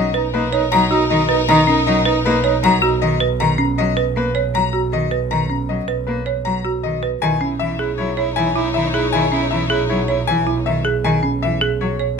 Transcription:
Already playing: double bass B1, string section D#4 A#4, grand piano D#5
0.14 soprano saxophone D#4, marimba B4
0.34 cello A#3, soprano saxophone D#4, grand piano B4
0.52 soprano saxophone D#4, marimba C#5
0.72 cello F#3, soprano saxophone D#4, grand piano A#5
0.90 soprano saxophone D#4, marimba F#4
1.10 cello D#3, soprano saxophone D#4, grand piano D#5
1.29 soprano saxophone D#4, marimba B4
1.49 cello D#3, soprano saxophone D#4, grand piano A#5
1.67 marimba C#4, soprano saxophone D#4
1.86 cello F#3, soprano saxophone D#4, grand piano D#5
2.05 soprano saxophone D#4, marimba B4
2.25 cello A#3, soprano saxophone D#4, grand piano B4
2.44 soprano saxophone D#4, marimba C#5
2.63 cello F#3, soprano saxophone D#4, grand piano A#5
2.82 soprano saxophone D#4, marimba F#4
3.01 cello D#3, soprano saxophone D#4, grand piano D#5
3.20 marimba B4
3.40 cello D#3, grand piano A#5
3.58 marimba C#4
3.78 cello F#3, grand piano D#5
3.97 marimba B4
4.16 cello A#3, grand piano B4
4.35 marimba C#5
4.54 cello F#3, grand piano A#5
4.73 marimba F#4
4.93 cello D#3, grand piano D#5
5.11 marimba B4
5.31 cello D#3, grand piano A#5
5.50 marimba C#4
5.69 cello F#3, grand piano D#5
5.88 marimba B4
6.07 cello A#3, grand piano B4
6.26 marimba C#5
6.45 cello F#3, grand piano A#5
6.65 marimba F#4
6.83 cello D#3, grand piano D#5
7.03 marimba B4
7.22 double bass B1, cello D#3, string section D#4 C#5, soprano saxophone E4, grand piano G#5
7.41 marimba C#4, soprano saxophone E4
7.59 cello E3, soprano saxophone E4, grand piano E5
7.79 soprano saxophone E4, marimba G#4
7.98 cello F#3, soprano saxophone E4, grand piano C#5
8.17 soprano saxophone E4, marimba C#5
8.36 cello E3, soprano saxophone E4, grand piano G#5
8.56 soprano saxophone E4, marimba E4
8.74 cello D#3, soprano saxophone E4, grand piano E5
8.93 soprano saxophone E4, marimba G#4
9.12 cello D#3, soprano saxophone E4, grand piano G#5
9.32 marimba C#4, soprano saxophone E4
9.51 cello E3, soprano saxophone E4, grand piano E5
9.69 soprano saxophone E4, marimba G#4
9.89 cello F#3, soprano saxophone E4, grand piano C#5
10.08 soprano saxophone E4, marimba C#5
10.27 cello E3, soprano saxophone E4, grand piano G#5
10.47 marimba E4, soprano saxophone E4
10.65 cello D#3, soprano saxophone E4, grand piano E5
10.85 marimba G#4
11.04 cello D#3, grand piano G#5
11.23 marimba C#4
11.43 cello E3, grand piano E5
11.61 marimba G#4
11.81 cello F#3, grand piano C#5
11.99 marimba C#5

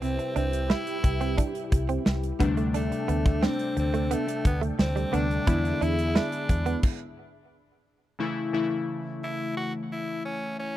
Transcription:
Already playing: fingered electric bass C2, synth keys C3 G3 E4 B4, tenor saxophone C4, analog synth pad E4 G4 G5
0.02 clean electric guitar C4, closed hi-hat
0.19 muted clean electric guitar stroke, closed hi-hat
0.36 fingered electric bass C2, tenor saxophone C4, clean electric guitar D4, closed hi-hat
0.53 closed hi-hat
0.70 clean electric guitar E4, tenor saxophone E4, snare
0.87 closed hi-hat
1.04 fingered electric bass C2, muted clean electric guitar stroke, kick, closed hi-hat
1.21 clean electric guitar C4, closed hi-hat
1.38 clean electric guitar D4, kick, closed hi-hat
1.55 closed hi-hat
1.72 fingered electric bass C2, muted clean electric guitar stroke, kick, closed hi-hat
1.89 clean electric guitar C4, closed hi-hat
2.06 fingered electric bass C2, muted clean electric guitar stroke, snare
2.23 closed hi-hat
2.39 fingered electric bass D2, synth keys C3 G3 A3 D4, clean electric guitar B3, analog synth pad D4 A4 G5, kick, closed hi-hat
2.57 clean electric guitar A3, closed hi-hat
2.74 tenor saxophone A3, clean electric guitar D4, closed hi-hat
2.92 muted clean electric guitar stroke, closed hi-hat
3.08 fingered electric bass D2, clean electric guitar B3, closed hi-hat
3.26 kick, closed hi-hat
3.43 clean electric guitar C4, tenor saxophone C4, snare
3.59 closed hi-hat
3.77 fingered electric bass D2, tenor saxophone C4, muted clean electric guitar stroke, closed hi-hat
3.94 clean electric guitar A3, closed hi-hat
4.11 tenor saxophone A3, clean electric guitar B3, closed hi-hat
4.28 muted clean electric guitar stroke, closed hi-hat
4.45 fingered electric bass D2, tenor saxophone B3, kick, closed hi-hat
4.61 clean electric guitar A3, closed hi-hat
4.79 fingered electric bass D2, tenor saxophone C4, muted clean electric guitar stroke, snare
4.96 clean electric guitar G3, closed hi-hat
5.12 fingered electric bass D2, synth keys C3 G3 A3 D4, clean electric guitar B3, tenor saxophone D4, closed hi-hat
5.31 closed hi-hat
5.46 fingered electric bass E2, synth keys D3 G#3 B3 E4, clean electric guitar E4, analog synth pad G#4 E5 B5, kick, closed hi-hat
5.65 muted clean electric guitar stroke, closed hi-hat
5.81 fingered electric bass E2, clean electric guitar D4, tenor saxophone E4, closed hi-hat
5.99 closed hi-hat
6.15 tenor saxophone D4, clean electric guitar E4, snare
6.32 closed hi-hat
6.49 fingered electric bass E2, muted clean electric guitar stroke, kick, closed hi-hat
6.66 clean electric guitar B3, closed hi-hat
6.83 kick, crash
8.19 synth keys C#3 E3 A3 E4
8.53 synth keys C#3 E3 A3 E4
9.24 tenor saxophone E4
9.57 tenor saxophone F#4
9.92 tenor saxophone E4
10.25 tenor saxophone C#4
10.59 tenor saxophone C#4

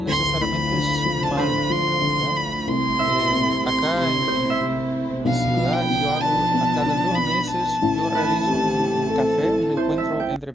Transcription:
0.06 upright piano D1 D2, string section A3 D4 F4 C5, violin C6
0.40 upright piano A2, violin B5
0.73 upright piano D3
1.06 upright piano F3
1.23 violin A5
1.37 upright piano D3, harp C5, violin B5
1.70 upright piano F3, violin C6
2.02 upright piano D3
2.36 violin B5
2.65 upright piano C2, string section C3 C4 E4 C5, violin C6
2.99 upright piano A2, harp E5
3.33 upright piano C3
3.64 upright piano C4, violin C6
3.96 upright piano C3, violin C6
4.28 upright piano C4, harp C5
4.50 harp E5
4.60 upright piano C3
5.25 upright piano B1 B2, string section F3 B3 D4 B4, violin F5
5.57 upright piano F3
5.73 violin G5
5.89 upright piano B3
6.21 upright piano D4, violin A5
6.54 upright piano B3
6.86 upright piano D4
7.16 upright piano B3, violin B5
7.47 violin A5
7.82 upright piano A1 A2, string section E3 A3 C4 A4
8.13 upright piano E3, french horn E4, harp B4
8.46 upright piano C4, french horn G4
8.79 upright piano E4
9.10 upright piano C4, french horn A4
9.44 upright piano E4
9.76 upright piano C4, french horn E4, harp C5
9.98 harp E5
10.20 harp G5

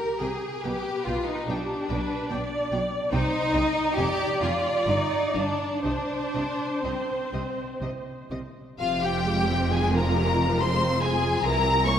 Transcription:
Already playing: viola section G4, violin section A#4
0.20 double bass section C2, cello section C3, violin section G#4 G5
0.63 double bass section B1, cello section B2, violin section G4 G5, viola section B4
1.06 double bass section B1, cello section B2, violin section F4 G5
1.28 violin section D#4
1.47 double bass section B1, cello section B2, violin section D4 G5, viola section G4
1.88 double bass section B1, cello section B2, viola section B4, violin section G5
2.29 double bass section B1, cello section B2, viola section D5, violin section G5
2.71 double bass section B1, cello section B2, violin section G5
3.11 double bass section C2, cello section C3, violin section D#4 G5, viola section C5
3.54 double bass section C2, cello section C3, viola section D#5, violin section G5
3.96 double bass section F1, cello section F2, violin section G4 G#5, viola section D5
4.41 double bass section F1, cello section F2, violin section F4 G#5
4.87 double bass section G1, cello section G2, violin section D#4 F5
5.34 double bass section G1, cello section G2, violin section D4 F5
5.84 double bass section C2, cello section C3, violin section D4 D#5, viola section C5
6.34 double bass section C2, cello section C3, violin section D#5
6.83 double bass section C2, cello section C3, violin section C4 D#5
7.33 double bass section C2, cello section C3, violin section D#5
7.81 double bass section C2, cello section C3, violin section D#5
8.31 double bass section C2, cello section C3, violin section D#5
8.79 double bass section F1, cello section F2, viola section C3 F4, violin section F4 F5
9.03 viola section F3, violin section G4 G5
9.26 viola section G#3
9.49 viola section C4
9.72 viola section G#3, violin section G#4 G#5
9.93 viola section F3, violin section A#4 A#5
10.16 viola section C3
10.38 viola section F3
10.60 viola section G#3, violin section C5 C6
10.81 viola section C4
11.02 viola section G#3, violin section G#4 G#5
11.23 viola section F3
11.44 cello section C2, double bass section C2, viola section E3 E4, violin section A#4 A#5
11.64 viola section G3
11.85 viola section A#3, violin section C#5 C#6

